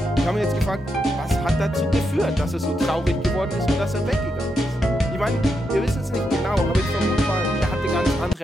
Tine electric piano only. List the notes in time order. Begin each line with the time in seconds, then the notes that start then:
0.00 C4 F4 G#4 D#5
0.43 C4 F4 G#4 C5
0.86 C4 F4 G#4 F5
1.31 C4 F4 G#4 F5
1.50 D#3
1.75 C#4 G#4 A#4 D#5
2.18 C#4 G#4 A#4 D#5
2.63 C#4 F4 A4 D#5
3.06 C#4 F4 A4 D#5
3.25 C#3
3.51 A#3 F4 G#4 C#5
3.94 A#3 F4 G#4 D#5
4.38 A#3 F4 G#4 C#5
4.82 A#3 F4 G#4 C#5
5.01 C3
5.26 A#3 E4 G4 C5
5.69 A#3 E4 G4 A#4
6.13 A#3 E4 G4 C5 E5
6.32 G5
6.57 A#3 E4 G4 C5 A#5
7.00 G#3 C4 D#4 F4 C5
7.44 G#3 C4 D#4 F4 C5
7.87 G#3 C4 D#4 F4 C5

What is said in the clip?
Ich habe mir jetzt gefragt, was hat dazu geführt, dass er so traurig geworden ist und dass er weggegangen ist? Ich meine, wir wissen es nicht genau, aber ich vermute mal, er hatte ganz andere